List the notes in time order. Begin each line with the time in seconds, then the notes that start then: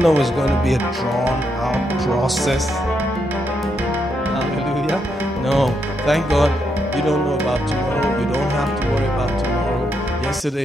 Already playing: G#3 G#4 A#4
0.00 F2 D3 D4, high timbale
0.15 F3 F4 F5, high conga, high timbale
0.31 F2 G#2 G#3 G#4 A#4, high conga
0.47 D#2, high conga, high timbale
0.63 G3 G4 G5, high conga
0.80 F3 F4, high conga, high timbale
0.95 G2 G3 A#3 A#4 D5, high conga, high timbale
1.12 high conga
1.26 A#1 G#2 G3 G#3 G4 G5, high conga, high timbale
1.42 A#2 A#3, high conga, high timbale
1.58 G2 G3 A#3 A#4 D5, high conga
1.74 D2, high conga, high timbale, low timbale
1.90 F3 F#3 F4 F#4 F#5, high conga, high timbale
2.05 F#2 F#3 F#4 F#5, high conga
2.21 high conga
2.37 D3 A3 D4 A4 C5, high conga, high timbale
2.52 D2 D3 D4, high timbale
2.68 F#2 F#3 F#4 F#5, high conga, high timbale
2.84 D2 A2 A3 A4 C5, high conga
3.00 C#2, high conga, high timbale
3.15 F3 F4 F5, high conga
3.31 G2 G3, high conga, high timbale
3.46 G#2 G#3 G#4 C5, high conga, high timbale
3.63 high conga
3.78 C#2 A#2 F3 A#3 F4 F5, high conga, high timbale
3.94 high conga, high timbale
4.10 C3 G#3 C4 G#4 C5, high conga
4.26 A#1, high conga, high timbale, low timbale
4.41 G2 F3 G3 F4 F5, high conga, high timbale
4.57 F3 F4 F5, high conga
4.74 high conga
4.89 G#2 G#3 G#4 A#4, high conga, high timbale
5.04 D#2 G2 G3, high timbale
5.20 G3 G4 G5, high conga, high timbale
5.36 A#1 A#3 A#4 C#5, high conga
5.52 G#1, low conga, high timbale, low timbale
5.66 G#3 G#4 G#5, low conga
5.83 G2 G3, high conga, high timbale
5.98 G#2 G#3 C4 C5 D#5, high conga, high timbale
6.14 high conga
6.29 D#2 A#2 G#3 A#3 G#4 G#5, high conga, high timbale
6.46 C3 C4, high conga, high timbale
6.61 G2 G3 C4 C5 D#5, high conga
6.76 D#2, high conga, high timbale
6.93 F3 F#3 F4 F#4 F#5, high timbale
7.08 F#2 F#3 F#4 F#5, high conga
7.24 F#2 F#3, high conga
7.39 D#3 A#3 D#4 A#4 C#5, high conga, high timbale
7.55 G#1 D#3 D#4, high timbale
7.70 F#2 F#3 F#4 F#5, high conga, high timbale
7.86 C2 A#2 A#3 C4 C5 D#5, high conga
8.03 C#2, high conga, high timbale
8.18 F3 F4 F5, high conga
8.34 G2 G3, high conga, high timbale
8.50 G#2 G#3 G#4 C5, high conga, high timbale
8.67 high conga
8.81 G#1 A#2 F3 A#3 F4 F5, high conga, high timbale
8.95 C#4, high conga, high timbale
9.00 C3 C4
9.13 G2 F3 G3 F4 C5, high conga
9.28 A#1, high conga, high timbale
9.44 F3 F4 F5, high timbale
9.61 G#2 F3 G#3 F4 F5, high conga
9.77 G#2 G#3, high conga
9.92 F3 G#3 F4 G#4 A#4, high conga, high timbale
10.07 D#2 F3 F4, high timbale
10.24 G2 G3 G4 G5, high conga, high timbale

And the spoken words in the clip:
know it was going to be a drawn out process. Hallelujah. No, thank God you don't know about tomorrow. You don't have to worry about tomorrow. Yesterday